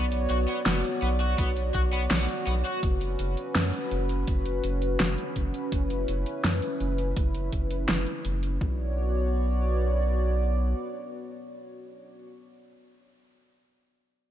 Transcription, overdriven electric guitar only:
0.30 0.35 F#4 medium
0.48 0.57 B3 loud
0.66 0.80 B3 medium
1.02 1.08 B3 medium
1.20 1.34 F#4 medium
1.38 1.47 B3 loud
1.75 1.80 F#4 medium
1.93 2.02 B3 medium
2.11 2.24 B3 loud
2.47 2.52 B3 medium
2.65 2.79 F#4 medium

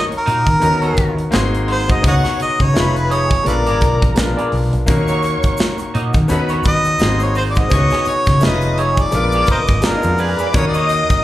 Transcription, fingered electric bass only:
0.28 0.44 A#2 medium
0.47 0.60 D#3 loud
0.63 0.93 D#2 medium
0.98 1.28 D#2 medium
1.34 1.93 G#1 medium
2.04 2.21 C#2 loud
2.40 muted fingered electric bass stroke soft
2.60 2.73 C#3 medium
2.76 3.35 F1 medium
3.47 3.67 A#1 medium
3.67 3.79 G#1 medium
3.82 3.99 B1 medium
4.03 4.15 A#1 medium
4.17 4.34 A#1 medium
4.53 4.70 B1 medium
4.73 4.86 B1 medium
4.89 5.35 D#2 loud
5.44 muted fingered electric bass stroke soft
5.95 6.12 A#2 medium
6.15 6.27 D#3 medium
6.30 6.60 D#2 medium
6.66 6.95 D#2 medium
7.01 7.60 G#1 medium
7.72 7.89 C#2 loud
8.07 muted fingered electric bass stroke soft
8.27 8.44 C#3 loud
8.42 9.01 F1 loud
9.13 9.43 A#1 medium
9.48 muted fingered electric bass stroke soft
9.69 9.81 G#1 medium
9.84 muted fingered electric bass stroke soft
10.05 10.34 F2 medium
10.55 11.01 D#2 loud
11.10 muted fingered electric bass stroke soft

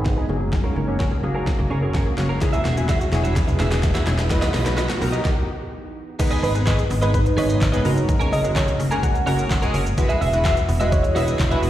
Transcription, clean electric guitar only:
0.05 muted clean electric guitar stroke soft
0.17 0.28 D#4 medium
0.17 0.28 G#4 medium
0.17 0.30 B4 medium
0.40 muted clean electric guitar stroke medium
0.52 muted clean electric guitar stroke soft
0.64 0.74 C#4 medium
0.64 0.75 G#4 medium
0.64 0.76 A#4 medium
0.76 0.90 C#4 medium
0.76 0.88 G#4 medium
0.76 0.86 A#4 medium
0.88 muted clean electric guitar stroke medium
0.99 1.17 C#4 medium
0.99 1.11 G#4 medium
0.99 1.10 A#4 medium
1.11 muted clean electric guitar stroke soft
1.23 muted clean electric guitar stroke soft
1.35 1.45 C#4 soft
1.35 1.46 G#4 medium
1.35 1.47 A#4 medium
1.47 muted clean electric guitar stroke soft
1.59 muted clean electric guitar stroke medium
1.70 1.83 C#4 medium
1.70 1.82 G#4 medium
1.70 1.81 A#4 medium
1.82 1.93 C#4 medium
1.82 1.94 G#4 soft
1.82 1.94 A#4 medium
1.94 2.12 C#4 medium
1.94 2.06 G#4 medium
1.94 2.05 A#4 loud
2.06 muted clean electric guitar stroke soft
2.18 muted clean electric guitar stroke soft
2.29 2.44 C#4 medium
2.29 2.41 G#4 medium
2.29 2.42 A#4 medium
2.41 muted clean electric guitar stroke soft
2.53 2.64 F#4 medium
2.53 2.65 G#4 medium
2.53 2.65 E5 medium
2.65 2.79 F#4 medium
2.65 2.77 G#4 medium
2.65 2.76 E5 medium
2.88 3.06 F#4 medium
2.88 3.00 G#4 medium
2.88 2.99 E5 medium
3.00 muted clean electric guitar stroke medium
3.12 muted clean electric guitar stroke soft
3.24 3.34 F#4 medium
3.24 3.35 G#4 medium
3.24 3.36 E5 medium
3.48 muted clean electric guitar stroke medium
3.59 3.71 F#4 medium
3.59 3.71 G#4 loud
3.59 3.70 E5 loud
3.71 3.82 F#4 medium
3.71 3.82 G#4 medium
3.71 3.83 E5 medium
3.83 muted clean electric guitar stroke soft
3.95 4.05 F#4 medium
3.95 4.06 G#4 medium
3.95 4.07 E5 medium
4.18 muted clean electric guitar stroke soft
4.30 muted clean electric guitar stroke medium
4.42 4.52 F#4 medium
4.42 4.53 B4 medium
4.42 4.54 D#5 loud
4.53 4.67 F#4 medium
4.53 4.65 B4 medium
4.53 4.64 D#5 medium
4.65 muted clean electric guitar stroke soft
4.77 4.95 F#4 medium
4.77 4.89 B4 loud
4.77 4.88 D#5 loud
4.89 muted clean electric guitar stroke medium
5.01 muted clean electric guitar stroke soft
5.12 5.27 F#4 medium
5.12 5.27 B4 medium
5.12 5.27 D#5 medium
6.19 muted clean electric guitar stroke soft
6.31 6.41 G#4 medium
6.31 6.42 B4 medium
6.31 6.43 D#5 medium
6.43 6.57 G#4 medium
6.43 6.55 B4 medium
6.43 6.54 D#5 medium
6.55 muted clean electric guitar stroke soft
6.66 6.84 G#4 medium
6.66 6.78 B4 loud
6.66 6.77 D#5 medium
6.78 muted clean electric guitar stroke soft
6.90 muted clean electric guitar stroke soft
7.01 7.12 G#4 medium
7.01 7.13 B4 medium
7.01 7.13 D#5 medium
7.13 muted clean electric guitar stroke soft
7.25 muted clean electric guitar stroke soft
7.37 7.49 G#4 medium
7.37 7.48 B4 loud
7.37 7.47 D#5 loud
7.49 7.59 G#4 medium
7.49 7.60 B4 medium
7.49 7.60 D#5 medium
7.60 muted clean electric guitar stroke soft
7.72 7.84 G#4 medium
7.72 7.85 B4 medium
7.72 7.90 D#5 loud
7.84 muted clean electric guitar stroke soft
7.96 muted clean electric guitar stroke medium
8.08 muted clean electric guitar stroke soft
8.20 8.30 C#4 medium
8.20 8.31 G#4 medium
8.20 8.32 A#4 loud
8.31 8.45 C#4 medium
8.31 8.44 G#4 medium
8.31 8.42 A#4 medium
8.44 muted clean electric guitar stroke medium
8.55 8.73 C#4 medium
8.55 8.67 G#4 medium
8.55 8.66 A#4 loud
8.67 muted clean electric guitar stroke medium
8.79 muted clean electric guitar stroke medium
8.91 9.02 C#4 medium
8.91 9.02 G#4 medium
8.91 9.03 A#4 medium
9.03 muted clean electric guitar stroke medium
9.15 muted clean electric guitar stroke soft
9.26 9.39 C#4 loud
9.26 9.38 G#4 loud
9.26 9.37 A#4 loud
9.38 9.49 C#4 medium
9.38 9.50 G#4 medium
9.38 9.50 A#4 medium
9.50 muted clean electric guitar stroke soft
9.62 9.73 C#4 medium
9.62 9.74 G#4 medium
9.62 9.74 A#4 medium
9.74 9.88 C#4 medium
9.74 9.86 G#4 medium
9.74 9.85 A#4 medium
9.86 muted clean electric guitar stroke medium
9.97 muted clean electric guitar stroke soft
10.09 10.20 F#4 medium
10.09 10.21 G#4 medium
10.09 10.22 E5 medium
10.21 10.35 F#4 medium
10.21 10.33 G#4 medium
10.21 10.32 E5 medium
10.33 muted clean electric guitar stroke soft
10.44 10.62 F#4 medium
10.44 10.56 G#4 medium
10.44 10.55 E5 loud
10.56 muted clean electric guitar stroke soft
10.68 muted clean electric guitar stroke soft
10.80 10.90 F#4 medium
10.80 10.91 G#4 medium
10.80 10.92 E5 medium
10.92 muted clean electric guitar stroke soft
11.03 muted clean electric guitar stroke medium
11.15 11.27 F#4 medium
11.15 11.27 G#4 medium
11.15 11.26 E5 loud
11.27 11.38 F#4 medium
11.27 11.39 G#4 medium
11.27 11.39 E5 medium
11.39 muted clean electric guitar stroke soft
11.51 11.61 F#4 medium
11.51 11.62 G#4 medium
11.51 11.63 E5 medium
11.62 muted clean electric guitar stroke medium

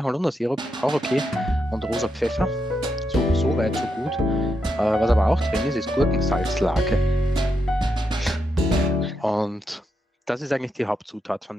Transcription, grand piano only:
1.04 1.35 E5 medium
1.36 1.81 F#5 medium
1.82 1.95 E5 medium
1.96 2.02 C#5 medium
2.26 2.40 D5 medium
2.40 3.26 A4 soft
2.40 2.71 C#5 medium
2.70 2.83 B4 medium
2.84 3.13 C#5 medium
3.14 3.71 D3 medium
3.14 3.71 G3 soft
3.14 3.71 B3 medium
3.14 3.72 E4 medium
3.14 4.02 G4 medium
3.14 3.77 D5 medium
3.75 3.92 F#5 medium
3.94 4.04 F#5 medium
4.06 4.92 C#5 medium
4.06 4.48 G5 medium
4.19 4.47 C#3 medium
4.19 4.47 G3 medium
4.19 4.47 A3 medium
4.19 4.47 E4 medium
4.63 4.92 E5 medium
4.94 5.53 C#5 medium
4.94 5.37 F#5 medium
5.41 5.55 E5 medium
5.54 5.86 C#5 medium
5.87 6.01 D5 medium
6.00 6.28 D3 medium
6.00 6.28 F#3 medium
6.00 6.28 C#4 soft
6.00 6.28 E4 medium
6.00 6.77 F#4 soft
6.00 6.33 C#5 medium
6.31 6.44 F#5 medium
6.46 6.78 D5 medium
6.77 7.64 F#4 soft
6.77 7.38 C#5 medium
7.36 7.43 E5 medium
7.68 8.10 F#5 medium
8.57 8.69 D3 medium
8.57 8.69 F#3 soft
8.57 8.70 C#4 soft
8.57 8.70 E4 medium
8.71 8.99 D3 medium
8.71 9.00 F#3 medium
8.71 9.00 C#4 soft
8.71 9.00 E4 medium
8.71 9.01 D5 medium

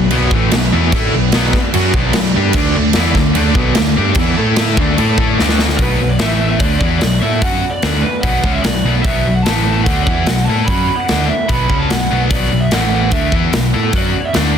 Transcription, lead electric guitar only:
5.78 6.10 B4 medium
6.09 6.19 D5 medium
6.19 6.48 E5 medium
6.49 6.60 E5 medium
6.60 6.78 D5 medium
6.79 6.85 D5 medium
6.99 7.20 D5 medium
7.20 7.42 E5 medium
7.42 7.71 F#5 medium
7.70 8.00 D5 medium
8.02 8.24 B4 medium
8.21 8.54 F#5 medium
8.53 8.63 E5 medium
8.63 8.92 D5 medium
9.03 9.33 E5 medium
9.35 9.42 F#5 medium
9.42 9.72 A5 medium
9.73 9.83 A5 loud
9.84 10.02 F#5 medium
10.03 10.47 F#5 loud
10.45 10.65 A5 loud
10.65 10.98 B5 loud
10.96 11.27 F#5 medium
11.27 11.50 E5 medium
11.48 11.79 B5 medium
11.79 11.90 A5 medium
11.89 12.18 F#5 medium
12.32 12.63 D5 medium
12.60 12.71 E5 medium
12.72 13.01 F#5 medium
13.02 13.12 F#5 medium
13.12 13.32 E5 medium
13.98 14.28 D5 medium
14.25 14.36 E5 medium
14.36 14.57 F#5 loud

